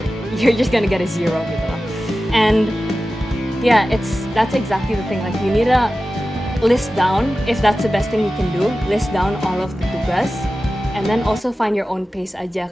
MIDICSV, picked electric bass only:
0, 0, Header, 1, 2, 480
1, 0, Start_track
1, 0, Tempo, 407056
1, 70, Time_signature, 4, 2, 24, 8
1, 13449, End_track
2, 0, Start_track
2, 0, Title_t, "Picked electric bass"
2, 0, Program_c, 0, 34
2, 70, Note_on_c, 0, 33, 82
2, 288, Note_off_c, 0, 33, 0
2, 295, Note_on_c, 0, 33, 89
2, 524, Note_off_c, 0, 33, 0
2, 550, Note_on_c, 0, 33, 73
2, 772, Note_off_c, 0, 33, 0
2, 793, Note_on_c, 0, 33, 93
2, 1013, Note_off_c, 0, 33, 0
2, 1032, Note_on_c, 0, 33, 79
2, 1253, Note_off_c, 0, 33, 0
2, 1277, Note_on_c, 0, 33, 84
2, 1495, Note_off_c, 0, 33, 0
2, 1516, Note_on_c, 0, 33, 85
2, 1734, Note_off_c, 0, 33, 0
2, 1747, Note_on_c, 0, 33, 94
2, 1970, Note_off_c, 0, 33, 0
2, 1992, Note_on_c, 0, 33, 87
2, 2212, Note_off_c, 0, 33, 0
2, 2226, Note_on_c, 0, 33, 93
2, 2449, Note_off_c, 0, 33, 0
2, 2473, Note_on_c, 0, 33, 81
2, 2693, Note_off_c, 0, 33, 0
2, 2710, Note_on_c, 0, 33, 80
2, 2931, Note_off_c, 0, 33, 0
2, 2946, Note_on_c, 0, 33, 88
2, 3168, Note_off_c, 0, 33, 0
2, 3181, Note_on_c, 0, 33, 84
2, 3406, Note_off_c, 0, 33, 0
2, 3423, Note_on_c, 0, 33, 80
2, 3647, Note_off_c, 0, 33, 0
2, 3672, Note_on_c, 0, 33, 87
2, 3891, Note_off_c, 0, 33, 0
2, 3901, Note_on_c, 0, 36, 95
2, 4125, Note_off_c, 0, 36, 0
2, 4154, Note_on_c, 0, 36, 88
2, 4372, Note_off_c, 0, 36, 0
2, 4383, Note_on_c, 0, 36, 81
2, 4606, Note_off_c, 0, 36, 0
2, 4625, Note_on_c, 0, 36, 89
2, 4847, Note_off_c, 0, 36, 0
2, 4865, Note_on_c, 0, 36, 94
2, 5087, Note_off_c, 0, 36, 0
2, 5097, Note_on_c, 0, 36, 97
2, 5317, Note_off_c, 0, 36, 0
2, 5324, Note_on_c, 0, 36, 86
2, 5556, Note_off_c, 0, 36, 0
2, 5583, Note_on_c, 0, 36, 89
2, 5806, Note_off_c, 0, 36, 0
2, 5831, Note_on_c, 0, 31, 99
2, 6047, Note_off_c, 0, 31, 0
2, 6054, Note_on_c, 0, 31, 94
2, 6281, Note_off_c, 0, 31, 0
2, 6294, Note_on_c, 0, 31, 79
2, 6521, Note_off_c, 0, 31, 0
2, 6541, Note_on_c, 0, 31, 86
2, 6765, Note_off_c, 0, 31, 0
2, 6777, Note_on_c, 0, 31, 90
2, 7003, Note_off_c, 0, 31, 0
2, 7017, Note_on_c, 0, 31, 92
2, 7242, Note_off_c, 0, 31, 0
2, 7256, Note_on_c, 0, 31, 92
2, 7482, Note_off_c, 0, 31, 0
2, 7491, Note_on_c, 0, 31, 93
2, 7719, Note_off_c, 0, 31, 0
2, 7740, Note_on_c, 0, 31, 90
2, 7947, Note_off_c, 0, 31, 0
2, 7980, Note_on_c, 0, 31, 93
2, 8187, Note_off_c, 0, 31, 0
2, 8231, Note_on_c, 0, 31, 89
2, 8434, Note_off_c, 0, 31, 0
2, 8467, Note_on_c, 0, 31, 78
2, 8671, Note_off_c, 0, 31, 0
2, 8711, Note_on_c, 0, 31, 92
2, 8914, Note_off_c, 0, 31, 0
2, 8950, Note_on_c, 0, 31, 86
2, 9153, Note_off_c, 0, 31, 0
2, 9198, Note_on_c, 0, 31, 94
2, 9398, Note_off_c, 0, 31, 0
2, 9431, Note_on_c, 0, 38, 86
2, 9634, Note_off_c, 0, 38, 0
2, 9686, Note_on_c, 0, 38, 88
2, 9882, Note_off_c, 0, 38, 0
2, 9918, Note_on_c, 0, 38, 93
2, 10118, Note_off_c, 0, 38, 0
2, 10170, Note_on_c, 0, 38, 78
2, 10365, Note_off_c, 0, 38, 0
2, 10397, Note_on_c, 0, 38, 89
2, 10597, Note_off_c, 0, 38, 0
2, 10635, Note_on_c, 0, 38, 93
2, 10836, Note_off_c, 0, 38, 0
2, 10869, Note_on_c, 0, 38, 83
2, 11073, Note_off_c, 0, 38, 0
2, 11124, Note_on_c, 0, 38, 96
2, 11322, Note_off_c, 0, 38, 0
2, 11366, Note_on_c, 0, 37, 93
2, 11563, Note_off_c, 0, 37, 0
2, 11594, Note_on_c, 0, 36, 105
2, 11796, Note_off_c, 0, 36, 0
2, 11831, Note_on_c, 0, 36, 92
2, 12035, Note_off_c, 0, 36, 0
2, 12074, Note_on_c, 0, 36, 80
2, 12277, Note_off_c, 0, 36, 0
2, 12312, Note_on_c, 0, 36, 88
2, 12515, Note_off_c, 0, 36, 0
2, 12551, Note_on_c, 0, 36, 94
2, 12755, Note_off_c, 0, 36, 0
2, 12795, Note_on_c, 0, 36, 88
2, 12997, Note_off_c, 0, 36, 0
2, 13026, Note_on_c, 0, 38, 83
2, 13232, Note_off_c, 0, 38, 0
2, 13269, Note_on_c, 0, 28, 82
2, 13449, Note_off_c, 0, 28, 0
2, 13449, End_track
0, 0, End_of_file